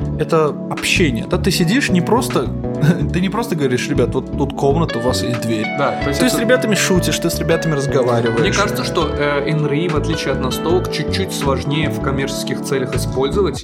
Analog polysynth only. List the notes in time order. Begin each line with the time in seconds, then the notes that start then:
Already playing: D3 F#3 A3 C#4 E4
1.50 D3 A3 B3 C#4 F#4
2.63 D3 F#3 A3 C#4 E4
4.50 E3 A3 B3 D4 G4
5.63 D3 F#3 A3 C#4 E4
6.00 C#3 D3 F#3 A3 E4
7.50 D3 A3 B3 C#4 F#4
8.62 D3 F#3 A3 C#4 E4
10.50 E3 A3 B3 D4 G4
11.62 D3 F#3 A3 C#4 E4
13.49 D3 A3 B3 C#4 F#4